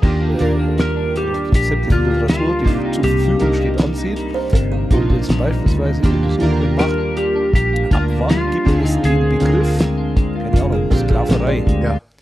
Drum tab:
CC |x---------------|----------------|----------------|----------------|
HH |--x-x-xxx-x-x-x-|xxx-x-x-x-x-x-x-|x-x-x-x-x-x-x-x-|x-x-x-x-x-x-x-x-|
SD |----o-------o---|----o-------o---|----o-------o---|----o-------o---|
BD |o-------o-o---o-|--------o-oo--o-|o-------o-o---o-|------o-o-oo--o-|